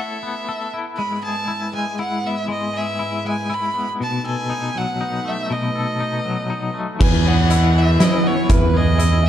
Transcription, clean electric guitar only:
0.00 0.73 A3 soft
0.00 0.73 E4 soft
0.00 0.47 A4 soft
0.00 0.99 C#5 soft
0.23 2.24 B3 soft
0.49 0.99 A4 soft
0.74 1.47 E4 soft
0.98 1.72 G#3 soft
1.23 2.49 G#4 soft
1.48 1.98 E4 soft
1.73 2.47 G#3 soft
1.99 2.98 E4 soft
2.24 3.74 B3 soft
2.48 3.24 G#3 soft
2.73 3.99 G#4 soft
2.99 3.48 E4 soft
3.25 4.00 G#3 soft
3.50 4.00 E4 soft
3.74 4.28 B3 soft
4.00 5.26 B2 medium
4.25 5.50 A4 soft
4.50 4.99 D#4 soft
4.75 6.00 F#3 soft
5.01 5.99 D#4 medium
5.25 6.50 A3 soft
5.50 6.75 B2 soft
5.75 7.00 A4 medium
6.00 6.49 D#4 soft
6.25 6.99 F#3 soft
6.50 7.00 D#4 medium
6.74 7.00 A3 soft
7.00 7.75 E3 medium
7.25 8.50 G#4 medium
7.51 8.00 E4 medium
7.76 8.49 E3 medium
8.00 8.98 E4 medium
8.24 9.28 B3 medium
8.49 9.23 E3 medium
8.74 9.28 G#4 medium
8.99 9.28 E4 medium
9.23 9.28 E3 medium

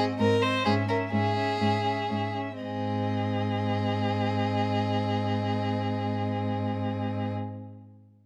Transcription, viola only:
0.00 0.18 C4 soft
0.19 0.41 C4 soft
0.42 0.64 C4 soft
0.65 0.88 C#4 soft
0.89 1.11 C#4 soft
1.13 1.36 C#4 soft
1.36 1.60 C#4 soft
1.61 1.83 C#4 soft
1.84 2.09 C#4 soft
2.09 2.35 C#4 soft
2.36 2.61 C#4 soft
2.62 7.30 C4 soft

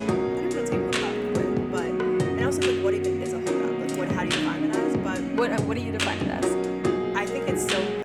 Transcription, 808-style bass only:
0.09 0.70 B1 loud
0.72 1.33 B1 loud
1.36 2.17 B1 loud
2.20 3.22 F#2 loud
4.10 4.51 B1 loud
4.95 5.56 B1 loud
5.58 6.19 F#2 loud
6.21 6.82 B1 loud
6.85 7.46 B1 loud
7.48 8.03 B1 loud

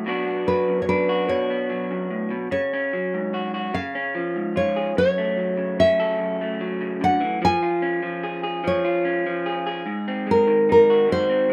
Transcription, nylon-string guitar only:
0.48 0.81 B4 medium
0.82 0.88 C#5 soft
0.89 1.29 B4 medium
1.29 2.47 C#5 medium
2.52 3.70 C#5 medium
3.74 4.57 F5 medium
4.57 4.97 C#5 medium
4.98 5.79 C#5 medium
5.80 6.98 E5 medium
7.04 7.44 F#5 medium
7.45 8.67 G#5 medium
8.67 9.54 C#5 medium
10.31 10.71 A#4 medium
10.72 11.08 A#4 medium
11.12 11.52 C5 medium

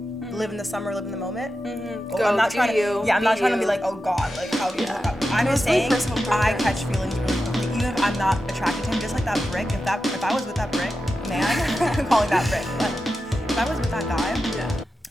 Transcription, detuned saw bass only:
4.18 4.34 E1 loud
5.04 6.41 E1 loud
6.42 6.58 E1 loud
6.60 6.93 E1 medium
6.94 7.10 E1 loud
7.11 7.44 B1 loud
7.46 8.82 E1 medium
8.84 9.68 F1 loud
9.70 9.86 E1 loud
10.56 11.93 E1 loud
11.94 12.10 E1 medium
12.11 12.44 E1 loud
12.46 12.62 E1 medium
12.63 12.96 E1 loud
13.32 13.82 B1 loud
13.84 14.17 E2 loud
14.18 14.84 E1 loud

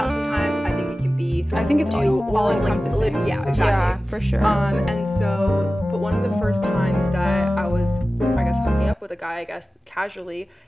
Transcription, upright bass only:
0.05 0.35 D2 medium
0.36 0.67 F2 medium
0.68 0.86 A#2 medium
0.87 muted upright bass stroke soft
0.99 1.31 C3 medium
1.31 1.63 D#2 medium
1.64 1.95 F2 medium
1.96 2.15 C#2 medium
2.15 muted upright bass stroke soft
2.28 2.59 A#1 medium
2.60 2.79 G#1 medium
2.80 muted upright bass stroke soft
2.91 3.10 G1 medium
3.10 muted upright bass stroke soft
3.22 3.54 F1 medium
3.55 3.86 G#1 medium
3.87 4.18 A#1 medium
4.19 4.50 C2 medium
4.51 4.82 C#2 medium
4.83 5.14 D#2 medium
5.15 5.46 G#2 medium
5.47 5.77 G2 medium
5.78 6.09 F2 medium
6.11 6.42 G2 medium
6.42 6.61 G#2 medium
6.62 muted upright bass stroke soft
6.74 7.04 C2 medium
7.05 7.37 C#2 medium
7.38 7.69 D#2 medium
7.70 8.00 G#1 medium
8.01 8.32 A#1 medium
8.34 8.64 C2 medium
8.65 8.93 C#2 medium

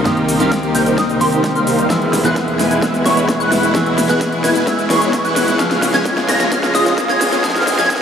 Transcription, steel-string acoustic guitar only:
0.05 0.37 D#3 medium
0.05 0.37 A#3 medium
0.05 0.38 C4 medium
0.05 0.38 G4 medium
0.39 1.18 D#3 loud
0.39 1.18 A#3 medium
0.39 1.18 C4 medium
0.39 1.19 G4 loud
1.20 1.87 D#3 medium
1.20 1.87 A#3 medium
1.20 1.88 C4 medium
1.20 1.88 G4 medium
1.89 2.22 E3 loud
1.89 2.22 G#3 medium
1.89 2.22 B3 medium
1.89 2.22 G#4 medium
2.24 3.71 E3 medium
2.24 3.72 G#3 medium
2.24 3.72 B3 medium
2.24 3.73 G#4 loud
3.74 4.06 E3 medium
3.74 4.07 G#3 medium
3.74 4.07 B3 medium
3.74 4.07 G#4 loud
4.08 4.87 E3 loud
4.08 4.87 G#3 medium
4.08 4.88 B3 medium
4.08 4.88 G#4 loud
4.89 5.56 E3 medium
4.89 5.56 G#3 medium
4.89 5.57 B3 medium
4.89 5.57 G#4 medium
5.59 5.91 F3 medium
5.59 5.91 G#3 medium
5.59 5.91 C#4 medium
5.59 5.92 G#4 loud
5.93 7.41 F3 medium
5.93 7.41 G#3 medium
5.93 7.41 C#4 medium
5.93 7.42 G#4 loud
7.43 7.76 F3 medium
7.43 7.76 G#3 medium
7.43 7.76 C#4 medium
7.43 7.76 G#4 loud
7.77 8.02 F3 loud
7.77 8.02 G#3 medium
7.77 8.02 C#4 medium
7.77 8.02 G#4 loud

